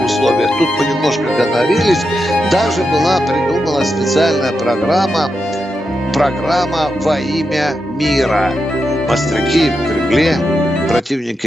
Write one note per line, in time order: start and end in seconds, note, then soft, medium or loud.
0.00 0.74 G#2 medium
0.00 0.20 C4 soft
0.00 0.09 D#4 soft
0.00 0.53 G#5 medium
0.09 0.37 G#4 soft
0.26 0.34 F4 medium
0.26 0.54 C5 soft
0.52 1.29 D#4 medium
0.52 0.76 C6 medium
0.60 0.87 D#4 soft
0.77 1.04 D#3 soft
0.77 0.85 A#5 medium
0.94 1.21 C4 soft
1.02 1.10 G#5 medium
1.11 1.38 G#4 soft
1.27 1.79 A#4 medium
1.27 1.55 C5 soft
1.27 1.54 F5 medium
1.45 1.72 G#4 soft
1.53 1.81 G5 medium
1.62 1.78 D#4 soft
1.77 2.76 F2 soft
1.77 2.30 G#4 medium
1.77 2.05 G#5 medium
1.95 2.22 C4 soft
2.04 2.29 A#5 medium
2.12 2.39 G#4 soft
2.29 2.78 D#4 medium
2.29 2.56 C5 soft
2.29 2.41 G#5 medium
2.43 2.72 G#4 soft
2.43 2.56 G5 medium
2.54 2.79 F5 medium
2.62 2.89 D#4 soft
2.79 3.06 C3 soft
2.79 3.04 F4 medium
2.79 3.29 G#5 medium
2.96 3.23 C4 soft
3.03 3.28 G#4 medium
3.13 3.40 G#4 soft
3.29 3.54 A#4 medium
3.29 3.57 C5 soft
3.46 3.73 G#4 soft
3.54 3.62 G#4 soft
3.63 3.80 D#4 soft
3.80 4.78 G2 soft
3.80 4.80 G4 medium
3.80 3.88 D#5 medium
3.96 4.24 C4 soft
4.05 4.32 C5 medium
4.13 4.40 G4 soft
4.30 4.57 C5 soft
4.30 4.43 D5 medium
4.44 4.74 G4 soft
4.44 4.49 D#5 medium
4.56 4.83 C5 soft
4.64 4.82 D#4 soft
4.81 5.84 G2 soft
4.81 5.35 F4 soft
4.81 5.07 D5 medium
4.99 5.27 B3 soft
5.08 5.16 D#5 medium
5.16 5.44 G4 soft
5.33 5.85 D4 soft
5.33 5.62 B4 soft
5.33 5.73 F5 soft
5.52 5.80 G4 soft
5.70 5.88 D4 soft
5.74 5.80 D5 soft
5.86 6.92 C2 soft
5.86 7.73 D#4 soft
5.86 7.47 C5 soft
6.05 6.34 C4 soft
6.23 6.52 G4 soft
6.41 6.70 C5 soft
6.59 6.88 G4 soft
6.77 7.06 D#4 soft
6.95 7.25 G2 soft
7.14 7.43 C4 soft
7.31 7.61 G4 soft
7.49 7.79 C5 soft
7.68 7.97 G4 soft
7.86 8.04 D#4 soft
8.03 8.21 C2 soft
8.03 8.12 E4 medium
8.03 8.32 E5 medium
8.21 8.37 C4 soft
8.21 8.37 E4 soft
8.21 8.37 G4 soft
8.30 8.56 C4 soft
8.30 8.58 C5 medium
8.38 8.54 C4 soft
8.38 8.54 E4 soft
8.38 8.55 G4 soft
8.56 8.72 C4 soft
8.56 8.62 D4 medium
8.56 8.72 E4 soft
8.56 8.72 G4 soft
8.56 8.71 D5 medium
8.69 8.82 E4 soft
8.69 8.83 E5 medium
8.74 8.89 C4 soft
8.74 8.89 E4 soft
8.74 8.90 G4 soft
8.82 9.07 D4 medium
8.82 9.10 D5 medium
8.91 9.07 C4 soft
8.91 9.07 E4 soft
8.91 9.07 G4 soft
9.08 9.25 D2 soft
9.08 9.16 E4 medium
9.08 9.33 E5 medium
9.25 9.41 B3 soft
9.25 9.41 D4 soft
9.25 9.41 F4 soft
9.34 9.63 G4 medium
9.34 9.61 G5 medium
9.42 9.58 B3 soft
9.42 9.58 D4 soft
9.42 9.59 F4 soft
9.60 9.76 B3 soft
9.60 9.76 D4 soft
9.60 9.76 F4 soft
9.60 9.88 F4 soft
9.60 9.86 F5 medium
9.78 9.93 B3 soft
9.78 9.94 D4 soft
9.78 9.94 F4 soft
9.85 10.14 E4 medium
9.85 10.11 E5 medium
9.95 10.10 B3 soft
9.95 10.11 D4 soft
9.95 10.11 F4 soft
10.11 10.29 E2 soft
10.11 10.24 D4 medium
10.11 10.17 D5 medium
10.25 10.37 C4 soft
10.25 10.30 C5 medium
10.30 10.45 G3 soft
10.30 10.45 C4 soft
10.30 10.45 G4 soft
10.37 10.77 D4 soft
10.37 10.77 D5 medium
10.47 10.62 G3 soft
10.47 10.62 C4 soft
10.47 10.62 G4 soft
10.63 10.79 G3 soft
10.63 10.79 C4 soft
10.63 10.79 G4 soft
10.76 10.91 E4 medium
10.76 10.88 E5 medium
10.81 10.96 G3 soft
10.81 10.97 C4 soft
10.81 10.97 G4 soft
10.88 11.00 F4 medium
10.88 11.00 F5 medium